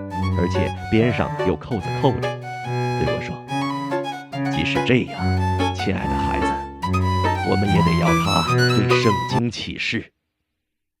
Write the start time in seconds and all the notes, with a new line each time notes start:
0.11 F#2 A5
0.23 C#6
0.33 B5
0.54 F#4 C#5 A5
0.66 G#5
0.78 F#5
0.97 D3 E5
1.10 F#5
1.18 A5
1.38 F#4 D5 A5
1.71 F#5
1.81 B2 G#5
2.02 A5
2.22 G#4 D5 G#5
2.43 F#5
2.64 B2 G#5
3.07 G#4 D5
3.49 C#3 G#5
3.61 C#6
3.70 B5
3.91 F4 C#5 A5
4.04 G#5
4.13 F#5
4.32 C#3 F5
4.45 F#5
4.53 G#5
4.75 F4 B4 G#5
5.08 F5
5.18 F#2 F#5
5.39 A5
5.59 C#4 A4 G#5
5.79 F#5
6.00 C#2 A5
6.41 C#4 A4
6.83 F#2 B5
6.94 D#6
7.03 B5
7.24 D#4 A4 A5
7.37 G5
7.44 F#5
7.65 E2 G5
7.77 B5
7.86 C6
8.05 E4 B4 D6
8.27 E6
8.47 B2 D#6
8.59 F#6
8.69 E6
8.89 F#4 B4 D#6
9.02 C6
9.11 B5
9.31 C3 A5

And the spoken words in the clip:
而且边上有扣子扣着，对我说：“即使这样，亲爱的孩子。”我们也得要他对圣经起誓。